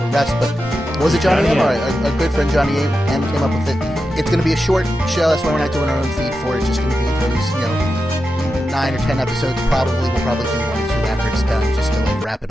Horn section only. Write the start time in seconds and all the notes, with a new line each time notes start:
Already playing: F3 A#3
0.12 F3 A#3
0.42 D3 A#3 D4
0.59 A3 C4
1.02 G3 A#3
1.32 D#3 G3
1.48 D#3 G3
1.76 G3 A#3
2.05 D#3 G3
2.19 D#3 G3
2.34 G3 A#3
2.64 C3 A3 C4
2.79 G3 A#3
3.23 F3 A3
4.27 A3 F4 A4
4.56 A#3 F4 A#4
4.72 A#3 G4 A#4
4.85 A#3 F4 A#4
5.00 C4 A4 C5
5.14 D4 A#4 D5
5.29 C4 A4 C5
5.74 A#3 G4 A#4
6.03 G3 D#4 G4
6.18 G3 D#4 G4
6.62 A3 D#4 A4
6.92 A#3 G4 A#4
7.21 A#3 G4 A4 A#4
7.29 A#3 G4 A#4
7.36 C4 A4 C5
7.52 D4 A#4 D5
7.66 D#4 C5 D#5
8.10 D#4 C5 D#5
8.25 C4 A4 C5
8.98 A3 F4 A4
9.27 A#3 F4 A#4
9.56 A#3 F4 A#4
9.85 D4 A#4 D5
10.00 C4 A4 C5
10.43 A#3 G4 A#4
10.72 G3 D#4 G4
10.88 G3 D#4 G4
11.17 A#3 G4 A#4
11.46 G3 D#4 G4
11.61 G3 D#4 G4
11.76 A#3 G4 A#4
12.05 C4 A4 C5
12.21 A#3 A#4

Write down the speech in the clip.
or rest, but was it Johnny Johnny, M? M. All right, our, our good friend Johnny M. M came up with it. It's going to be a short show. That's why we're not doing our own feed for it. It's just going to be those, you know, nine or ten episodes. Probably we'll probably do one or two after it's done, just to like wrap it